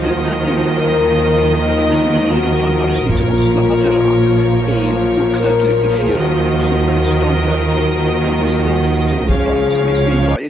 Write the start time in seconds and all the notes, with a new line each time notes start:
Already playing: F3
0.01 D#2 D#3 F#4 A#4 D#5
0.78 A#4
1.54 D#4
2.31 F#4
3.09 A#1 A#2 F3 F4 C#5, taiko
4.63 F4
5.40 A#4
6.00 G#4
6.17 D#2 D#3 F#4 A#4 D#5
7.73 F#4
9.28 C#2 C#3 F3 G#4 C#5 F5, taiko
10.07 C#4